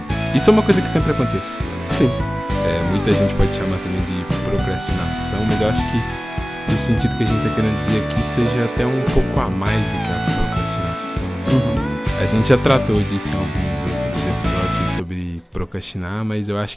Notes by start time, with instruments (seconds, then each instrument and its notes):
Already playing: overdriven electric guitar D3 A3, twelve-string acoustic guitar F#4
0.09 fingered electric bass A1, twelve-string acoustic guitar A2 E3 B3 C#4 E4, overdriven electric guitar A3, harmonica G#5, kick, open hi-hat
0.39 fingered electric bass A1, harmonica F#5
0.69 twelve-string acoustic guitar A2 E3 B3 C#4 E4, snare, open hi-hat
0.84 twelve-string acoustic guitar B3 C#4 E4
0.98 twelve-string acoustic guitar E3 B3 C#4 E4, harmonica E5, kick
1.02 overdriven electric guitar A2 E3 A3
1.15 twelve-string acoustic guitar B3 C#4 E4
1.30 open hi-hat
1.44 twelve-string acoustic guitar B3 C#4 E4
1.59 twelve-string acoustic guitar E3 B3 C#4 E4, kick
1.88 fingered electric bass G#1, twelve-string acoustic guitar A2 E3 B3 C#4 E4, harmonica F#4 A4 C#5, snare, open hi-hat
2.19 twelve-string acoustic guitar E3 B3 C#4 E4, harmonica B4, kick
2.33 twelve-string acoustic guitar B3 C#4 E4
2.49 fingered electric bass G1, twelve-string acoustic guitar G2 D3 G3 B3 D4 G4, kick, open hi-hat
2.80 fingered electric bass G1
3.08 twelve-string acoustic guitar G2 D3 G3 B3 D4 G4, upright piano B4, snare, open hi-hat
3.23 twelve-string acoustic guitar G3 B3 D4 G4
3.39 overdriven electric guitar D3, twelve-string acoustic guitar G3 B3 D4 G4, upright piano G4, kick
3.44 overdriven electric guitar G2
3.70 open hi-hat
3.84 twelve-string acoustic guitar G3 B3 D4 G4
3.99 twelve-string acoustic guitar G3 B3 D4 G4, kick
4.29 fingered electric bass B1, twelve-string acoustic guitar G2 D3 G3 B3 D4 G4, harmonica D5, snare, open hi-hat
4.58 twelve-string acoustic guitar G3 B3 D4 G4, harmonica F#5, kick, snare
4.73 twelve-string acoustic guitar G3 B3 D4 G4
4.88 fingered electric bass E1, twelve-string acoustic guitar E2 B2 E3 B3 E4 F#4, kick, open hi-hat
5.18 fingered electric bass E1
5.48 twelve-string acoustic guitar E2 B2 E3 B3 E4 F#4, snare, open hi-hat
5.77 twelve-string acoustic guitar E3 B3 E4 F#4, harmonica A5, kick
5.82 overdriven electric guitar E2 B2
5.93 twelve-string acoustic guitar E3 B3 E4 F#4
6.08 harmonica G#5, open hi-hat
6.22 twelve-string acoustic guitar E3 B3 E4 F#4
6.37 twelve-string acoustic guitar E3 B3 E4 F#4, harmonica G#5, kick
6.67 fingered electric bass C#2, twelve-string acoustic guitar E2 B2 E3 B3 E4 F#4, snare, open hi-hat
6.97 twelve-string acoustic guitar E3 B3 E4 F#4, harmonica F#5, kick
7.13 twelve-string acoustic guitar E3 B3 E4 F#4
7.26 fingered electric bass D2, twelve-string acoustic guitar D3 F#3 A3 B3 F#4, overdriven electric guitar D4, kick, open hi-hat
7.31 harmonica E5
7.57 fingered electric bass D2
7.61 harmonica D5
7.87 twelve-string acoustic guitar D3 F#3 A3 B3 F#4, snare, open hi-hat
8.16 overdriven electric guitar D3 D4, twelve-string acoustic guitar F#3 A3 B3 F#4, kick
8.41 upright piano A#4
8.46 upright piano D4 B4, open hi-hat
8.61 twelve-string acoustic guitar A3 B3 F#4
8.77 twelve-string acoustic guitar F#3 A3 B3 F#4, upright piano F#4 A4, kick
9.02 upright piano G#4, open hi-hat
9.07 fingered electric bass A#1, twelve-string acoustic guitar D3 F#3 A3 B3 F#4, upright piano A4, snare
9.35 twelve-string acoustic guitar F#3 A3 B3 F#4, kick
9.52 twelve-string acoustic guitar A3 B3 F#4
9.66 fingered electric bass A1, twelve-string acoustic guitar A2 E3 B3 C#4 E4, overdriven electric guitar A3 A4, harmonica B4 E5 G#5, kick, open hi-hat
9.93 fingered electric bass A1, harmonica F#5
10.25 twelve-string acoustic guitar A2 E3 B3 C#4 E4, snare, open hi-hat
10.42 twelve-string acoustic guitar B3 C#4 E4
10.54 twelve-string acoustic guitar E3 B3, overdriven electric guitar A4, harmonica E5, kick
10.58 overdriven electric guitar A2 A3, twelve-string acoustic guitar C#4 E4
10.70 twelve-string acoustic guitar B3 C#4 E4
10.87 open hi-hat
11.01 twelve-string acoustic guitar B3 C#4 E4
11.15 twelve-string acoustic guitar E3 B3 C#4 E4, kick
11.44 fingered electric bass D2, twelve-string acoustic guitar A2 E3 B3 C#4 E4, harmonica C#5, open hi-hat
11.48 snare
11.72 twelve-string acoustic guitar E3 B3 C#4 E4, harmonica B4
11.77 kick
11.90 twelve-string acoustic guitar B3 C#4 E4
12.04 fingered electric bass G1, twelve-string acoustic guitar G2 D3 G3 B3 D4 G4, kick, open hi-hat
12.36 fingered electric bass G1
12.65 twelve-string acoustic guitar G2 D3 G3 B3 D4 G4, snare, open hi-hat
12.80 twelve-string acoustic guitar G3 B3 D4 G4
12.96 overdriven electric guitar G2 D3, twelve-string acoustic guitar G3 B3 D4 G4, kick
13.25 fingered electric bass D2, twelve-string acoustic guitar D3 A3 D4 F#4, open hi-hat
13.41 twelve-string acoustic guitar A3 D4 F#4
13.55 fingered electric bass C#2, twelve-string acoustic guitar D3 A3 D4 F#4, kick
13.85 fingered electric bass B1, twelve-string acoustic guitar D3 A3 D4 F#4, snare
14.14 fingered electric bass A1, twelve-string acoustic guitar D3 A3 D4 F#4, snare
14.18 overdriven electric guitar D3
14.29 twelve-string acoustic guitar A3 D4 F#4, floor tom
14.44 fingered electric bass A1, twelve-string acoustic guitar A2 E3 B3 C#4 E4, overdriven electric guitar A3, tonewheel organ C#4 E4 A4 B4, harmonica E5, kick, crash, tambourine
14.72 twelve-string acoustic guitar E3 B3 C#4 E4, overdriven electric guitar A3, ride, tambourine
14.88 overdriven electric guitar A3, twelve-string acoustic guitar B3 C#4 E4, harmonica G#5